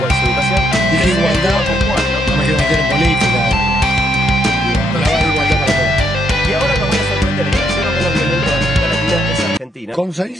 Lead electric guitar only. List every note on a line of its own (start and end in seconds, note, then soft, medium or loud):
0.10 0.72 G5 medium
0.73 1.01 E5 medium
1.04 1.67 D5 medium
1.67 1.93 C5 medium
1.98 2.61 C5 medium
2.60 2.91 E5 medium
2.92 3.49 G5 loud
3.53 3.84 A5 loud
3.82 4.71 G5 loud
5.08 5.67 G5 loud
5.67 5.99 E5 loud
6.00 6.15 D5 loud
6.15 6.30 C5 medium
6.30 6.60 B4 loud
6.61 7.19 B4 medium
7.53 7.83 D5 medium
7.84 8.43 C5 loud
8.44 9.57 C#5 medium